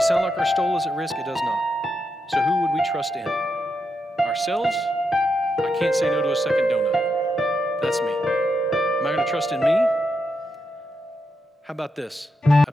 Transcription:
0.00 0.46 C5 medium
0.00 1.27 D5 medium
0.00 0.22 E5 medium
0.16 1.82 F5 medium
0.39 1.94 G5 medium
1.10 1.41 A5 medium
1.35 1.90 A#5 medium
1.84 3.29 A5 medium
2.32 3.88 G5 medium
2.79 2.92 F5 medium
3.26 5.11 D5 medium
4.18 4.64 F5 medium
4.64 6.30 F5 medium
5.12 6.67 G5 medium
5.58 7.70 A#4 medium
5.81 6.49 C5 medium
6.03 7.37 D5 medium
6.49 8.26 C5 medium
6.93 7.06 F5 medium
7.38 8.23 D5 medium
7.83 9.95 A#4 medium
8.23 10.24 C5 medium
8.23 8.72 D5 medium
8.72 10.57 D5 medium
9.17 9.68 F5 medium
9.62 11.45 E5 medium
12.45 12.64 D3 soft
12.45 12.64 D4 medium
12.50 12.64 A5 medium

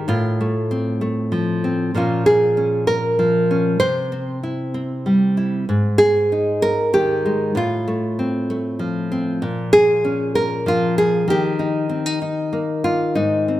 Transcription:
0.08 1.90 A2 medium
0.08 1.94 F4 medium
0.41 1.00 A3 soft
0.71 1.63 C4 soft
1.01 1.90 A3 soft
1.32 1.90 F3 medium
1.64 1.94 C4 soft
1.95 3.80 A#2 medium
1.95 3.18 F3 soft
1.95 3.77 A#3 soft
1.95 2.56 C#4 soft
1.95 2.26 F4 soft
2.26 2.87 G#4 medium
2.57 3.50 C#4 soft
2.87 3.79 A#4 medium
3.19 3.77 F3 medium
3.51 3.77 C#4 soft
3.80 5.64 C3 medium
3.80 5.12 C5 medium
4.12 4.73 C4 soft
4.43 5.36 E4 soft
4.74 5.64 C4 soft
5.06 5.64 G3 medium
5.37 5.64 E4 soft
5.69 7.52 G#2 medium
5.98 6.61 G#4 medium
6.32 6.93 D#4 soft
6.62 7.56 A#4 medium
6.93 7.55 D#3 medium
6.93 7.56 G4 medium
7.25 7.56 G#3 soft
7.55 9.38 A2 medium
7.55 9.43 F4 medium
7.88 8.49 A3 soft
8.19 9.10 C4 soft
8.50 9.39 A3 soft
8.79 10.66 F3 medium
9.12 9.42 C4 soft
9.42 11.27 A#2 medium
9.73 10.34 G#4 loud
10.04 11.24 C#4 soft
10.35 10.66 A#4 loud
10.66 11.24 F3 medium
10.66 10.97 F4 medium
10.98 11.28 G#4 medium
11.28 13.59 D#3 medium
11.28 12.84 G4 medium
11.59 11.89 D#4 soft
11.89 12.06 C4 soft
12.06 12.21 D#4 soft
12.22 13.12 D#4 soft
12.53 13.12 A#3 medium
12.84 13.16 F4 medium
13.15 13.59 G#2 soft
13.15 13.59 D#4 medium
13.48 13.59 C4 soft

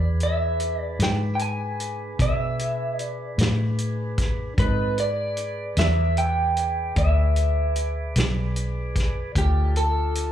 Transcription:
0.00 0.96 E2 medium
0.00 4.54 D4 medium
0.00 4.54 G#4 medium
0.00 4.54 B4 medium
0.20 0.81 E5 medium
0.20 closed hi-hat soft
0.60 closed hi-hat medium
0.81 1.04 D5 medium
0.99 2.15 G#2 medium
0.99 1.11 G5 medium
0.99 snare medium
0.99 closed hi-hat medium
1.35 1.41 G5 medium
1.39 2.21 G#5 medium
1.39 closed hi-hat medium
1.80 closed hi-hat medium
2.19 3.35 B2 medium
2.19 3.00 E5 medium
2.19 kick medium
2.19 closed hi-hat medium
2.59 closed hi-hat medium
2.99 3.36 D5 medium
2.99 closed hi-hat medium
3.38 4.54 A2 medium
3.38 snare medium
3.38 closed hi-hat medium
3.78 closed hi-hat medium
4.18 kick medium
4.18 snare soft
4.18 closed hi-hat medium
4.58 5.74 G#2 medium
4.58 4.98 C4 medium
4.58 4.99 A4 medium
4.58 4.99 B4 medium
4.58 4.98 D#5 medium
4.58 kick medium
4.58 closed hi-hat medium
4.98 9.32 G#4 medium
4.98 9.32 B4 medium
4.98 9.32 D5 medium
4.98 5.81 D5 medium
4.98 closed hi-hat soft
5.37 closed hi-hat medium
5.77 6.93 E2 medium
5.77 6.18 E5 medium
5.77 snare loud
5.77 closed hi-hat medium
6.17 6.98 G5 medium
6.17 closed hi-hat medium
6.57 closed hi-hat medium
6.96 8.12 D2 medium
6.96 8.13 E5 medium
6.96 kick medium
6.96 closed hi-hat medium
7.36 closed hi-hat medium
7.76 closed hi-hat medium
8.16 9.32 B1 medium
8.16 snare loud
8.16 closed hi-hat medium
8.56 closed hi-hat medium
8.96 kick medium
8.96 snare soft
8.96 closed hi-hat medium
9.35 10.31 D2 medium
9.35 10.31 D4 medium
9.35 10.31 F4 medium
9.35 9.77 G4 medium
9.35 10.31 A4 medium
9.35 kick medium
9.35 closed hi-hat medium
9.76 10.31 A4 medium
9.76 closed hi-hat medium
10.15 closed hi-hat medium

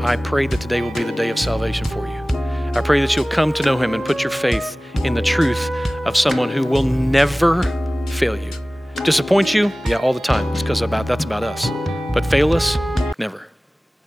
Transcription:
0.00 0.93 D#2 medium
0.00 0.47 D#3 medium
0.00 0.48 C#4 medium
0.00 0.52 G4 medium
0.00 0.50 B4 medium
0.07 closed hi-hat soft
0.51 kick medium
0.51 closed hi-hat medium
0.75 0.95 G4 medium
0.95 1.80 D#3 medium
0.95 1.81 C#4 medium
0.95 1.82 G4 medium
0.95 1.17 B4 medium
0.95 finger snap medium
0.95 muted fingered electric bass stroke soft
0.95 closed hi-hat medium
1.00 1.83 A#4 medium
1.19 2.26 G4 medium
1.41 2.26 A#1 medium
1.41 closed hi-hat soft
1.84 kick medium
1.84 closed hi-hat medium
1.90 2.29 G4 medium
2.28 4.93 C#2 medium
2.28 3.13 C#3 medium
2.28 3.15 C4 medium
2.28 3.15 F4 medium
2.28 kick medium
2.28 closed hi-hat medium
2.34 2.79 F4 medium
2.34 3.16 D#5 medium
2.74 3.23 G#4 medium
2.74 closed hi-hat medium
3.17 closed hi-hat medium
3.22 3.67 A#4 medium
3.62 4.48 C3 medium
3.62 4.47 C#3 medium
3.62 4.49 F4 medium
3.62 4.11 C5 medium
3.62 finger snap medium
3.62 closed hi-hat medium
3.67 4.49 G#4 medium
4.08 4.52 C#5 medium
4.08 closed hi-hat soft
4.51 4.69 D#5 medium
4.51 kick medium
4.51 closed hi-hat medium
4.94 6.26 D#2 medium
4.94 5.80 D#3 medium
4.94 5.81 C#4 medium
4.94 5.81 G4 medium
4.94 6.71 B4 medium
4.94 kick medium
4.94 closed hi-hat medium
5.00 5.05 G#4 medium
5.06 5.86 B4 medium
5.41 closed hi-hat medium
5.85 kick medium
5.85 closed hi-hat medium
6.28 7.13 D#3 medium
6.28 7.15 C#4 medium
6.28 7.15 G4 medium
6.28 finger snap medium
6.28 muted fingered electric bass stroke soft
6.28 closed hi-hat medium
6.34 6.39 G#4 medium
6.40 7.19 B4 medium
6.75 7.60 A#1 medium
6.75 closed hi-hat medium
7.18 closed hi-hat medium
7.62 10.26 C#2 medium
7.62 8.47 C#3 medium
7.62 8.47 C4 medium
7.62 8.48 F4 medium
7.62 kick medium
7.62 closed hi-hat medium
7.66 8.49 D#5 medium
8.07 closed hi-hat medium
8.52 closed hi-hat medium
8.95 9.80 C#3 medium
8.95 9.81 C4 medium
8.95 9.04 E4 soft
8.95 finger snap medium
8.95 closed hi-hat medium
9.00 9.83 G#4 medium
9.05 9.85 F4 medium
9.42 9.63 D#4 medium
9.42 closed hi-hat soft
9.63 9.84 F4 medium
9.85 10.08 A#4 medium
9.85 kick medium
9.85 closed hi-hat medium
10.08 10.50 G#4 medium
10.30 11.60 D#2 medium
10.30 11.14 D#3 medium
10.30 11.15 C#4 medium
10.30 10.38 F#4 medium
10.30 kick medium
10.30 snare soft
10.35 11.17 B4 medium
10.40 11.19 G4 medium
10.54 snare soft
10.97 high tom soft
11.20 high tom medium
11.42 11.63 G4 medium
11.63 12.47 D#3 medium
11.63 12.48 C#4 medium
11.63 12.49 G4 medium
11.63 11.85 B4 medium
11.63 muted fingered electric bass stroke soft
11.63 mid tom medium
11.68 11.72 G#4 medium
11.75 12.53 B4 medium
11.86 12.94 G4 medium
11.86 mid tom medium
12.09 12.93 A#1 medium
12.31 floor tom medium
12.52 13.13 G#4 medium
12.52 floor tom medium
12.75 floor tom medium
12.95 13.13 C#2 loud
12.95 13.13 C#3 medium
12.95 13.13 G#3 medium
12.95 13.13 C4 medium
12.95 13.13 D#4 medium
12.95 13.13 F4 medium
12.95 kick loud
12.95 closed hi-hat medium
13.01 13.13 D#5 medium

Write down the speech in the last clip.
I pray that today will be the day of salvation for you. I pray that you'll come to know him and put your faith in the truth of someone who will never fail you. Disappoint you? Yeah, all the time. That's because about that's about us. But fail us? Never.